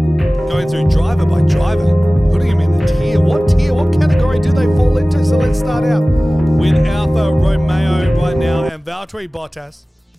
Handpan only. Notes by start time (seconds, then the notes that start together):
0.06 F4
0.21 C5
0.39 G4
0.54 G4
0.72 G4
1.20 F4
1.52 C5
1.70 G#4
2.03 G#4
2.67 F4
2.81 C5
3.00 G#4
3.14 G4
3.33 G#4
3.80 F4
4.12 C5
4.30 G#4
4.63 G#4
5.28 C5
5.42 G#4
5.61 C5
5.75 D#4
5.93 A#4
6.40 F4
6.73 C5
6.91 G4
7.24 G4
7.89 F4
8.04 C5
8.22 G4
8.36 G4
8.55 G4